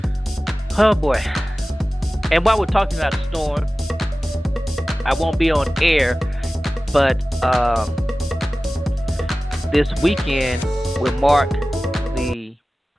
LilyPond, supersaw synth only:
\new Staff \with { instrumentName = "Supersaw synth" } { \time 4/4 \key e \mixolydian \tempo 4 = 136 fis''8 fis''8. e''8. d''8. fis''8. e''8~ | e''16 fis''8. a''8. fis''8 d''8 cis''8. r8 | e''8 e''8. d''8. cis''8. e''8. d''8~ | d''16 e''8. fis''8. e''8 e''8 e''8. r8 |
e''8 e''8. cis''8. cis''8. e''8. cis''8~ | cis''16 e''8. fis''8. e''8 e''8 cis''8. r8 | cis''8 cis''8. b'8. a'8. cis''8. b'8 | }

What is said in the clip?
oh boy! And while we're talking about storm, I won't be on air, but um, this weekend will mark the